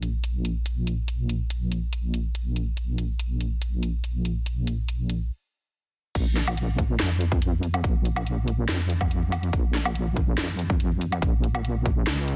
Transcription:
Already playing: A#1
0.03 closed hi-hat
0.24 closed hi-hat
0.45 closed hi-hat
0.66 closed hi-hat
0.87 closed hi-hat
1.08 closed hi-hat
1.29 closed hi-hat
1.50 closed hi-hat
1.72 closed hi-hat
1.93 closed hi-hat
2.14 closed hi-hat
2.35 closed hi-hat
2.56 closed hi-hat
2.77 closed hi-hat
2.98 closed hi-hat
3.19 closed hi-hat
3.41 closed hi-hat
3.62 closed hi-hat
3.83 closed hi-hat
4.04 closed hi-hat
4.25 closed hi-hat
4.46 closed hi-hat
4.67 closed hi-hat
4.88 closed hi-hat
5.10 closed hi-hat
6.15 A#1, kick, closed hi-hat, crash
6.36 snare, closed hi-hat
6.48 closed hi-hat, low woodblock
6.57 closed hi-hat
6.79 kick, closed hi-hat
7.00 F2, snare, closed hi-hat
7.21 closed hi-hat
7.32 kick
7.42 closed hi-hat
7.63 open hi-hat
7.74 closed hi-hat, low woodblock
7.84 A#1, kick, closed hi-hat
8.05 closed hi-hat
8.16 closed hi-hat, low woodblock
8.26 closed hi-hat
8.48 closed hi-hat
8.69 F2, snare, closed hi-hat
8.90 closed hi-hat
9.01 kick, low woodblock
9.11 closed hi-hat
9.32 open hi-hat, low woodblock
9.43 closed hi-hat
9.53 A#1, kick, closed hi-hat
9.74 snare, closed hi-hat
9.85 closed hi-hat, low woodblock
9.95 closed hi-hat
10.16 kick, closed hi-hat
10.38 F2, snare, closed hi-hat
10.59 closed hi-hat
10.70 kick
10.80 closed hi-hat
11.01 open hi-hat
11.12 closed hi-hat, low woodblock
11.22 A#1, kick, closed hi-hat
11.44 closed hi-hat
11.55 closed hi-hat, low woodblock
11.65 closed hi-hat
11.86 kick, closed hi-hat
12.07 C#2, snare, closed hi-hat
12.18 closed hi-hat
12.28 closed hi-hat

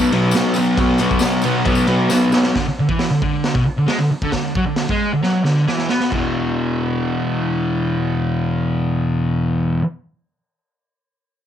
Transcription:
Already playing: B2 F#3 B3
0.00 tambourine
0.12 B2 F#3 B3, ride
0.31 B2, snare, tambourine
0.35 F#3 B3, ride
0.54 B2 F#3, ride, tambourine
0.58 B3
0.65 tambourine
0.78 B2 F#3 B3, kick, ride, tambourine
0.98 B2 F#3 B3, ride, tambourine
1.11 kick, tambourine
1.19 B2, snare, ride, tambourine
1.23 F#3 B3
1.42 B2 F#3 B3, ride, tambourine
1.65 B2 F#3 B3, kick, ride, tambourine
1.75 tambourine
1.87 B2 F#3 B3, ride
2.09 B2 F#3 B3, snare, tambourine
2.32 B2 F#3 B3, snare, tambourine
2.44 snare, tambourine
2.56 D3, kick, snare, open hi-hat
2.68 muted distorted electric guitar stroke
2.79 D3
2.89 E3, kick
2.99 snare, open hi-hat
3.10 D3
3.22 D3, kick
3.44 snare, open hi-hat
3.54 B2, kick
3.65 muted distorted electric guitar stroke
3.77 D3
3.87 G#3, snare, open hi-hat
3.98 D3
4.11 muted distorted electric guitar stroke
4.22 D3, kick
4.32 D3, kick, snare, open hi-hat
4.55 F#3, kick
4.66 D3
4.76 snare, open hi-hat
4.89 G#3, kick
5.13 D3
5.22 F#3, snare
5.44 D3, snare
5.67 E3, snare
5.78 snare
5.89 B3, snare
6.00 snare
6.10 E2 B2, kick, crash
6.15 E3

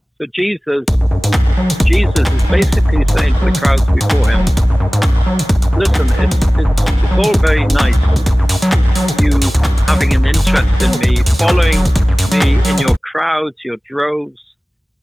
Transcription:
0.88 F#1 F#2, kick, closed hi-hat
1.01 F#2
1.11 F#2
1.24 G#2, closed hi-hat
1.33 F#2, kick, clap, closed hi-hat
1.47 F#2
1.57 F#3
1.70 A2, closed hi-hat
1.80 F#1 F#2, kick, closed hi-hat
1.93 F#2, closed hi-hat
2.03 F#2
2.16 C#2 G#2, closed hi-hat
2.26 F#2, kick, clap, closed hi-hat
2.39 F#1 F#2, closed hi-hat
2.49 C#2 F#3
2.62 A2, kick, closed hi-hat
2.72 F#1 F#2, kick, closed hi-hat
2.85 F#2
2.95 F#1 F#2
3.08 G#2, closed hi-hat
3.18 F#2, kick, clap, closed hi-hat
3.32 F#2
3.42 A1 F#3
3.55 A2, closed hi-hat
3.65 F#1 F#2, kick, closed hi-hat
3.78 F#2, closed hi-hat
3.88 C#2 F#2
4.01 G#2, closed hi-hat
4.10 F#2, kick, clap, closed hi-hat
4.24 F#2, closed hi-hat
4.34 E1 F#3
4.47 A2, kick, closed hi-hat
4.57 F#1 F#2, kick, closed hi-hat
4.70 F#2
4.80 F#2
4.93 G#2, closed hi-hat
5.03 F#2, kick, clap, closed hi-hat
5.16 F#2
5.26 F#3
5.39 A2, closed hi-hat
5.49 F#1 F#2, kick, closed hi-hat
5.62 F#2, closed hi-hat
5.73 F#2
5.85 C#2 G#2, closed hi-hat
5.95 F#2, kick, clap, closed hi-hat
6.08 F#1 F#2, closed hi-hat
6.19 C#2 F#3
6.31 A2, kick, closed hi-hat
6.42 F#1 F#2, kick, closed hi-hat
6.55 F#2
6.65 F#1 F#2
6.78 G#2, closed hi-hat
6.87 F#2, kick, clap, closed hi-hat
7.01 F#2
7.11 A1 F#3
7.24 A2, closed hi-hat
7.34 F#1 F#2, kick, closed hi-hat
7.47 F#2, closed hi-hat
7.57 G#2
7.70 F#1 F#2, closed hi-hat
7.80 F#1 A3, kick, clap, closed hi-hat
7.93 C#2 A2, closed hi-hat
8.03 F#2
8.16 A2, kick, closed hi-hat
8.26 F#1 F#2, kick, closed hi-hat
8.39 F#2
8.49 F#2, open hi-hat
8.62 F#3, closed hi-hat
8.72 F#2, kick, clap, closed hi-hat
8.85 F#2
8.95 F#3, open hi-hat
9.08 A2, closed hi-hat
9.19 F#1 F#2, kick, closed hi-hat
9.31 F#2, closed hi-hat
9.42 F#2, open hi-hat
9.54 C#2 G#2, closed hi-hat
9.64 F#2, kick, clap, closed hi-hat
9.77 F#1 F#2, closed hi-hat
9.88 C#2 F#3, open hi-hat
10.00 A2, kick, closed hi-hat
10.11 F#1 F#2, kick, closed hi-hat
10.24 F#2
10.34 F#1 F#2, open hi-hat
10.47 F#3, closed hi-hat
10.56 F#2, kick, clap, closed hi-hat
10.70 F#2
10.80 A1 F#3, open hi-hat
10.93 A2, closed hi-hat
11.03 F#1 F#2, kick, closed hi-hat
11.16 F#2, closed hi-hat
11.26 C#2 F#2, open hi-hat
11.39 G#2, closed hi-hat
11.49 F#2, kick, clap, closed hi-hat
11.62 F#2, closed hi-hat
11.72 E1 F#3, open hi-hat
11.85 A2, kick, closed hi-hat
11.96 F#1 F#2, kick, closed hi-hat
12.08 F#2
12.19 F#2, open hi-hat
12.31 F#3, closed hi-hat
12.41 F#2, kick, clap, closed hi-hat
12.55 F#2
12.65 F#3, open hi-hat
12.78 A2, closed hi-hat
12.88 F#1 F#2, kick, closed hi-hat

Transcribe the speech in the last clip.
So Jesus, Jesus is basically saying to the crowds before him, "Listen, it's it's it's all very nice, you having an interest in me, following me in your crowds, your droves,